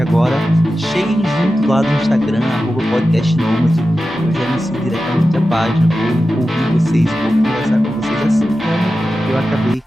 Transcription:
0.06 A2 E3
0.25 A2 E3 A3
0.45 A2 E3
0.65 A2 E3
0.83 D3 A3 D4
1.03 D3 A3
1.24 D3 A3 D4
1.43 D3 A3
1.63 D3 A3
1.82 D3 A3 D4
2.02 D3 A3
2.21 D3 A3
2.40 A2 E3 A3
2.60 A2 E3
2.79 A2 E3 A3
3.00 A2 E3
3.19 A2 E3
3.38 A2 E3 A3
3.58 A2 E3
3.77 A2 E3
3.97 E3 G3 B3
4.16 E3 G3
4.35 E3 G3 B3
4.55 E3 G3
4.74 E3 G3
4.94 E3 G3 B3
5.14 E3 G3
5.34 E3 G3
5.51 A2 E3 A3
5.71 A2 E3
5.90 A2 E3 A3
6.10 A2 E3
6.29 A2 E3
6.48 A2 E3 A3
6.68 A2 E3
6.86 A2 E3
7.06 D3 A3 D4
7.26 D3 A3
7.44 D3 A3 D4
7.65 D3 A3
7.85 D3 A3
8.03 D3 A3 D4
8.22 D3 A3
8.42 D3 A3
8.60 A2 E3 A3 C4 E4

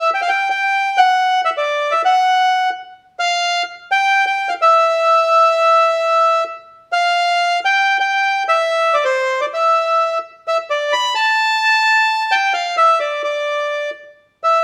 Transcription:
0.14 G5
0.22 F5
0.29 G5
0.50 G5
0.98 F#5
1.45 E5
1.57 D5
1.91 E5
2.05 F#5
3.19 F5
3.92 G5
4.26 G5
4.49 F5
4.62 E5
6.93 F5
7.65 G5
8.00 G5
8.48 E5
8.94 D5
9.05 C5
9.41 D5
9.54 E5
10.48 E5
10.70 D5
10.93 B5
11.15 A5
12.32 G5
12.54 F5
12.77 E5
13.00 D5
13.24 D5
14.44 E5

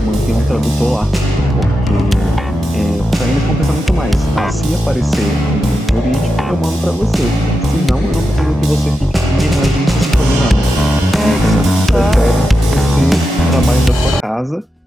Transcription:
0.13 G1, open hi-hat
0.38 C#2
0.51 D2
0.63 open hi-hat
1.01 G1
1.13 snare
1.37 C#2, high tom
1.50 high tom
1.62 B1, mid tom
1.87 A1, floor tom
2.00 floor tom
2.11 A1, kick, open hi-hat
2.37 C#2
2.51 E2
2.63 open hi-hat
2.99 A1
3.13 snare, open hi-hat
3.62 C#2, open hi-hat
3.88 C#2, kick
4.12 D2, kick, open hi-hat
4.37 F#2
4.49 A1
4.63 open hi-hat
5.01 D2
5.13 snare, open hi-hat
5.63 B1, open hi-hat
5.89 A1, kick
6.13 A1, open hi-hat
6.38 C#2
6.51 E2
6.64 open hi-hat
7.01 A1
7.14 snare, open hi-hat
7.63 C#2, open hi-hat
7.88 G1, kick
8.12 G1, open hi-hat
8.38 C#2
8.51 D2
8.63 open hi-hat
9.00 F#1
9.14 E1, snare
9.39 snare
9.51 snare
9.63 G#1, snare
9.87 A#1, snare
10.01 snare
10.13 B1, kick, crash
10.51 B1, kick
10.63 open hi-hat
10.76 D2
11.02 F#2
11.13 D2, snare, open hi-hat
11.39 A1
11.64 F#2, open hi-hat
11.88 E2, kick
12.13 A1, kick, open hi-hat
12.50 A1, kick
12.62 open hi-hat
12.76 C#2
13.00 E2
13.12 snare, open hi-hat
13.38 E2
13.51 snare
13.62 C#2, open hi-hat
13.87 E1, kick, crash
14.12 E1

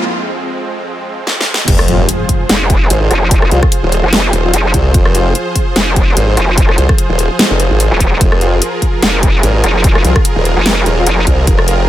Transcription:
Already playing: F2 F3 G#3 C4
1.27 snare
1.41 snare
1.54 snare
1.68 F1 F3 F4 G#4 C5, kick, closed hi-hat, crash, impact
1.79 cross-stick
1.88 F3 C4 F4, closed hi-hat
2.09 closed hi-hat
2.29 kick, closed hi-hat
2.49 F1, snare, closed hi-hat
2.70 kick, closed hi-hat
2.90 G#1, closed hi-hat
3.11 F1, cross-stick, closed hi-hat
3.31 kick, closed hi-hat
3.42 cross-stick
3.51 C2 F3 C4 F4, closed hi-hat
3.63 kick, cross-stick
3.72 closed hi-hat
3.83 D#1
3.92 closed hi-hat
4.03 F1
4.13 snare, closed hi-hat
4.33 D#1, closed hi-hat
4.44 F3 C4 F4
4.53 F1, closed hi-hat
4.74 C2, kick, closed hi-hat
4.94 F1, kick, closed hi-hat
5.06 cross-stick
5.15 F3 C4 F4, closed hi-hat
5.35 closed hi-hat
5.56 kick, closed hi-hat
5.76 F1, snare, closed hi-hat
5.96 kick, closed hi-hat
6.17 G#1, closed hi-hat
6.37 F1, cross-stick, closed hi-hat
6.58 kick, closed hi-hat
6.69 cross-stick
6.78 C2, closed hi-hat
6.89 kick, cross-stick
6.98 closed hi-hat
7.10 D#1
7.19 closed hi-hat
7.39 snare, closed hi-hat
7.50 F1
7.60 closed hi-hat
7.71 G#1
7.80 closed hi-hat
7.91 D#1
8.00 kick, closed hi-hat
8.21 F1 A#4, kick, closed hi-hat
8.32 cross-stick
8.41 F3 C4 F4, closed hi-hat
8.62 closed hi-hat
8.82 kick, closed hi-hat
9.02 F1, snare, closed hi-hat
9.23 kick, closed hi-hat
9.43 G#1, closed hi-hat
9.64 F1, cross-stick, closed hi-hat
9.84 kick, closed hi-hat
9.95 cross-stick
10.05 C2 F3 C4 F4, closed hi-hat
10.16 kick, cross-stick
10.25 closed hi-hat
10.36 D#1
10.45 closed hi-hat
10.57 F1
10.66 snare, closed hi-hat
10.86 D#1, closed hi-hat
10.97 F3 C4 F4
11.07 F1, closed hi-hat
11.27 C2, kick, closed hi-hat
11.47 F1, kick, closed hi-hat
11.59 cross-stick
11.68 F3 C4 F4, closed hi-hat

